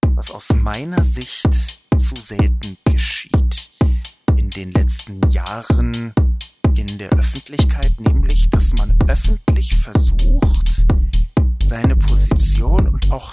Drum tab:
HH |--o---o---o---o-|--o---o--oo---o-|--o---o---o---o-|--o---o--oo---o-|
BD |o---o---o---o---|o---o---o---o---|o---o---o---o---|o---o---o---o---|

HH |--o---o---o---o-|--o---o--oo---o-|--o---o---o---o-|
BD |o---o---o---o---|o---o---o---o---|o---o---o---o---|